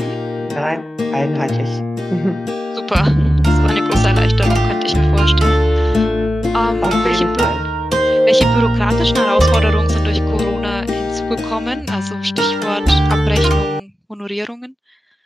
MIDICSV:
0, 0, Header, 1, 4, 480
1, 0, Start_track
1, 0, Tempo, 991736
1, 1434, Time_signature, 9, 3, 24, 8
1, 6678, End_track
2, 0, Start_track
2, 0, Title_t, "Bouzouki"
2, 0, Program_c, 0, 25
2, 0, Note_on_c, 0, 74, 79
2, 931, Note_off_c, 0, 74, 0
2, 1667, Note_on_c, 0, 70, 74
2, 1781, Note_off_c, 0, 70, 0
2, 1783, Note_on_c, 0, 69, 63
2, 1895, Note_on_c, 0, 67, 84
2, 1912, Note_off_c, 0, 69, 0
2, 2014, Note_on_c, 0, 69, 71
2, 2028, Note_off_c, 0, 67, 0
2, 2135, Note_off_c, 0, 69, 0
2, 2142, Note_on_c, 0, 67, 79
2, 2177, Note_off_c, 0, 67, 0
2, 2179, Note_on_c, 0, 65, 66
2, 2202, Note_off_c, 0, 65, 0
2, 2204, Note_on_c, 0, 67, 79
2, 2503, Note_off_c, 0, 67, 0
2, 2505, Note_on_c, 0, 65, 71
2, 2619, Note_on_c, 0, 69, 82
2, 2632, Note_off_c, 0, 65, 0
2, 3310, Note_off_c, 0, 69, 0
2, 3312, Note_on_c, 0, 70, 63
2, 3343, Note_off_c, 0, 70, 0
2, 3345, Note_on_c, 0, 69, 79
2, 3573, Note_off_c, 0, 69, 0
2, 3575, Note_on_c, 0, 70, 89
2, 3805, Note_off_c, 0, 70, 0
2, 3831, Note_on_c, 0, 72, 86
2, 4054, Note_off_c, 0, 72, 0
2, 4069, Note_on_c, 0, 70, 95
2, 4410, Note_off_c, 0, 70, 0
2, 4430, Note_on_c, 0, 72, 92
2, 4542, Note_off_c, 0, 72, 0
2, 4554, Note_on_c, 0, 74, 92
2, 4583, Note_off_c, 0, 74, 0
2, 4585, Note_on_c, 0, 72, 76
2, 4614, Note_off_c, 0, 72, 0
2, 4616, Note_on_c, 0, 74, 93
2, 5250, Note_off_c, 0, 74, 0
2, 5991, Note_on_c, 0, 70, 78
2, 6103, Note_off_c, 0, 70, 0
2, 6106, Note_on_c, 0, 69, 70
2, 6221, Note_off_c, 0, 69, 0
2, 6235, Note_on_c, 0, 67, 86
2, 6343, Note_on_c, 0, 69, 76
2, 6357, Note_off_c, 0, 67, 0
2, 6460, Note_off_c, 0, 69, 0
2, 6467, Note_on_c, 0, 67, 88
2, 6502, Note_off_c, 0, 67, 0
2, 6504, Note_on_c, 0, 65, 75
2, 6535, Note_off_c, 0, 65, 0
2, 6537, Note_on_c, 0, 67, 80
2, 6678, Note_off_c, 0, 67, 0
2, 6678, End_track
3, 0, Start_track
3, 0, Title_t, "Steel-string acoustic guitar"
3, 0, Program_c, 1, 25
3, 0, Note_on_c, 1, 46, 62
3, 0, Note_on_c, 1, 58, 41
3, 0, Note_on_c, 1, 63, 39
3, 2, Note_on_c, 1, 67, 40
3, 222, Note_off_c, 1, 46, 0
3, 243, Note_on_c, 1, 51, 62
3, 380, Note_off_c, 1, 58, 0
3, 382, Note_off_c, 1, 63, 0
3, 382, Note_off_c, 1, 67, 0
3, 477, Note_on_c, 1, 58, 41
3, 481, Note_on_c, 1, 67, 45
3, 482, Note_on_c, 1, 63, 34
3, 704, Note_off_c, 1, 51, 0
3, 719, Note_on_c, 1, 46, 59
3, 861, Note_off_c, 1, 58, 0
3, 861, Note_off_c, 1, 63, 0
3, 862, Note_off_c, 1, 67, 0
3, 954, Note_on_c, 1, 58, 40
3, 957, Note_on_c, 1, 63, 39
3, 961, Note_on_c, 1, 67, 39
3, 1182, Note_off_c, 1, 46, 0
3, 1189, Note_off_c, 1, 58, 0
3, 1191, Note_off_c, 1, 63, 0
3, 1194, Note_off_c, 1, 67, 0
3, 1194, Note_on_c, 1, 58, 40
3, 1198, Note_on_c, 1, 63, 35
3, 1200, Note_on_c, 1, 67, 41
3, 1387, Note_off_c, 1, 58, 0
3, 1387, Note_off_c, 1, 63, 0
3, 1389, Note_off_c, 1, 67, 0
3, 1434, Note_on_c, 1, 50, 67
3, 1675, Note_on_c, 1, 57, 46
3, 1677, Note_on_c, 1, 62, 42
3, 1680, Note_on_c, 1, 65, 47
3, 1899, Note_off_c, 1, 50, 0
3, 1909, Note_off_c, 1, 57, 0
3, 1915, Note_on_c, 1, 57, 62
3, 2059, Note_off_c, 1, 62, 0
3, 2061, Note_off_c, 1, 65, 0
3, 2146, Note_off_c, 1, 57, 0
3, 2152, Note_on_c, 1, 57, 49
3, 2153, Note_on_c, 1, 62, 44
3, 2158, Note_on_c, 1, 65, 46
3, 2395, Note_on_c, 1, 50, 64
3, 2536, Note_off_c, 1, 57, 0
3, 2537, Note_off_c, 1, 62, 0
3, 2538, Note_off_c, 1, 65, 0
3, 2635, Note_on_c, 1, 57, 41
3, 2638, Note_on_c, 1, 62, 40
3, 2643, Note_on_c, 1, 65, 44
3, 2859, Note_off_c, 1, 50, 0
3, 2872, Note_off_c, 1, 57, 0
3, 2878, Note_on_c, 1, 57, 64
3, 3020, Note_off_c, 1, 62, 0
3, 3021, Note_off_c, 1, 65, 0
3, 3106, Note_off_c, 1, 57, 0
3, 3112, Note_on_c, 1, 57, 45
3, 3116, Note_on_c, 1, 62, 40
3, 3120, Note_on_c, 1, 65, 51
3, 3348, Note_off_c, 1, 57, 0
3, 3348, Note_off_c, 1, 62, 0
3, 3353, Note_on_c, 1, 57, 47
3, 3354, Note_off_c, 1, 65, 0
3, 3355, Note_on_c, 1, 62, 35
3, 3360, Note_on_c, 1, 65, 46
3, 3544, Note_off_c, 1, 62, 0
3, 3545, Note_off_c, 1, 57, 0
3, 3548, Note_off_c, 1, 65, 0
3, 3594, Note_on_c, 1, 51, 70
3, 3831, Note_on_c, 1, 58, 46
3, 3835, Note_on_c, 1, 67, 46
3, 3836, Note_on_c, 1, 63, 38
3, 4058, Note_off_c, 1, 51, 0
3, 4067, Note_off_c, 1, 58, 0
3, 4073, Note_on_c, 1, 58, 69
3, 4216, Note_off_c, 1, 63, 0
3, 4217, Note_off_c, 1, 67, 0
3, 4304, Note_off_c, 1, 58, 0
3, 4309, Note_on_c, 1, 58, 52
3, 4313, Note_on_c, 1, 63, 46
3, 4316, Note_on_c, 1, 67, 52
3, 4551, Note_on_c, 1, 51, 64
3, 4694, Note_off_c, 1, 58, 0
3, 4696, Note_off_c, 1, 63, 0
3, 4697, Note_off_c, 1, 67, 0
3, 4787, Note_on_c, 1, 58, 45
3, 4789, Note_on_c, 1, 67, 48
3, 4791, Note_on_c, 1, 63, 43
3, 5016, Note_off_c, 1, 51, 0
3, 5022, Note_off_c, 1, 58, 0
3, 5028, Note_on_c, 1, 58, 66
3, 5174, Note_off_c, 1, 67, 0
3, 5175, Note_off_c, 1, 63, 0
3, 5257, Note_off_c, 1, 58, 0
3, 5263, Note_on_c, 1, 58, 47
3, 5267, Note_on_c, 1, 63, 43
3, 5269, Note_on_c, 1, 67, 53
3, 5499, Note_off_c, 1, 58, 0
3, 5503, Note_off_c, 1, 63, 0
3, 5505, Note_on_c, 1, 58, 44
3, 5506, Note_off_c, 1, 67, 0
3, 5509, Note_on_c, 1, 63, 43
3, 5511, Note_on_c, 1, 67, 54
3, 5700, Note_off_c, 1, 58, 0
3, 5702, Note_off_c, 1, 63, 0
3, 5703, Note_off_c, 1, 67, 0
3, 5747, Note_on_c, 1, 55, 75
3, 5986, Note_on_c, 1, 67, 39
3, 5990, Note_on_c, 1, 62, 47
3, 5991, Note_on_c, 1, 70, 43
3, 6216, Note_off_c, 1, 55, 0
3, 6227, Note_on_c, 1, 50, 65
3, 6375, Note_off_c, 1, 67, 0
3, 6376, Note_off_c, 1, 62, 0
3, 6376, Note_off_c, 1, 70, 0
3, 6464, Note_on_c, 1, 62, 51
3, 6468, Note_on_c, 1, 67, 41
3, 6469, Note_on_c, 1, 70, 51
3, 6678, Note_off_c, 1, 50, 0
3, 6678, Note_off_c, 1, 62, 0
3, 6678, Note_off_c, 1, 67, 0
3, 6678, Note_off_c, 1, 70, 0
3, 6678, End_track
4, 0, Start_track
4, 0, Title_t, "Upright bass"
4, 0, Program_c, 2, 32
4, 1427, Note_on_c, 2, 38, 94
4, 1765, Note_off_c, 2, 38, 0
4, 1909, Note_on_c, 2, 33, 82
4, 2246, Note_off_c, 2, 33, 0
4, 2389, Note_on_c, 2, 38, 83
4, 2865, Note_off_c, 2, 38, 0
4, 2865, Note_on_c, 2, 33, 97
4, 3583, Note_off_c, 2, 33, 0
4, 3583, Note_on_c, 2, 39, 89
4, 3921, Note_off_c, 2, 39, 0
4, 4068, Note_on_c, 2, 34, 87
4, 4405, Note_off_c, 2, 34, 0
4, 4543, Note_on_c, 2, 39, 82
4, 5022, Note_off_c, 2, 39, 0
4, 5022, Note_on_c, 2, 34, 93
4, 5744, Note_off_c, 2, 34, 0
4, 5744, Note_on_c, 2, 43, 99
4, 6084, Note_off_c, 2, 43, 0
4, 6223, Note_on_c, 2, 38, 87
4, 6564, Note_off_c, 2, 38, 0
4, 6678, End_track
0, 0, End_of_file